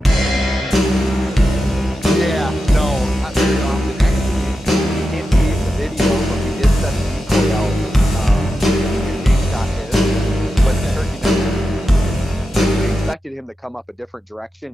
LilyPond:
<<
  \new Staff \with { instrumentName = "Fingered electric bass" } { \clef bass \time 4/4 \key c \minor \tempo 4 = 91 c,4 c,4 c,4 ees,4 | c,4 c,4 c,4 ees,4 | f,,4 f,,4 f,,4 aes,,4 | f,,4 f,,4 f,,4 aes,,4 |
f,,4 f,,4 f,,4 aes,,4 | }
  \new DrumStaff \with { instrumentName = "Drums" } \drummode { \time 4/4 <cymc bd>4 <hho sn>16 sn8. <hho bd>4 <hho sn>4 | <hho bd>4 <hho sn>4 <hho bd>4 <hho sn>4 | <hho bd>4 <hho sn>16 sn8. <hho bd>4 <hho sn>4 | <hho bd>8 bd8 <hho sn>4 <hho bd>4 <hho sn>4 |
<hho bd>4 <hho sn>4 <hho bd>4 <hho sn>4 | }
>>